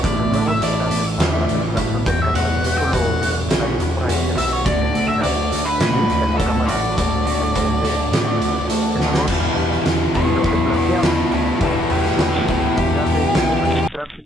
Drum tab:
CC |----------------|----------------|----------------|----------------|
HH |x-x-x-x-x-x-x-x-|x-x-x-x-x-x-x-x-|x-x-x-x-x-x-x-x-|x-x-x-x-x-x-x---|
SD |--------o-------|--------o-------|--------o-------|--------o-----oo|
BD |o-----------o-o-|----o-----------|o-----------o---|o---o-----------|

CC |x---------------|----------------|
HH |--o-o-o-o-o-o-o-|o-o-o-o-o-o-o-o-|
SD |---oo-------o---|---oo-------o---|
BD |o-----o-o-------|o-----o-o-------|